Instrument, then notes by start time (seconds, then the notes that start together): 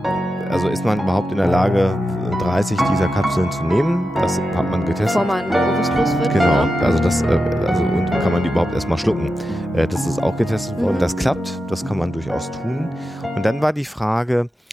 grand piano
0.04 F#1 F#2 C#5 F#5 A#5
0.52 C#3 A#5
0.99 C#4 G#5
1.43 B1 B2 B4 D#5 F#5
1.89 F#3
2.32 F#4 B5
2.78 C#2 C#3 E5 G#5 C#6
3.24 G#3 C#6
3.70 E4 B5
4.15 F#1 F#2 C#5 F#5 A#5
4.60 C#3
5.05 A#3 F5
5.50 F1 F2 F#5
5.54 A#4 D5
5.94 D3 F#5
6.38 D4 A#4 F5
6.80 D#1 D#2
7.24 A#2 D#5
7.67 F#3 F#5
8.12 C#2 G#4 C#5 F5
8.57 G#2
9.03 F3
9.49 G#2
9.95 C#3 G#5
10.19 F5
10.41 G#2 D#5
10.87 F#2 C#4 F#4 A#4
11.35 A#3
11.82 C#3
12.29 A#3 A#4 C#5 F#5
12.77 C#3
13.23 A#3 F5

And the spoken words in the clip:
also ist man überhaupt in der Lage, 30 dieser Kapseln zu nehmen? Das hat man getestet. Bevor man bewusstlos wird. Genau, genau. also das, äh, also und kann man die überhaupt erstmal schlucken? Äh, das ist auch getestet worden. Mhm. Das klappt, das kann man durchaus tun. Und dann war die Frage,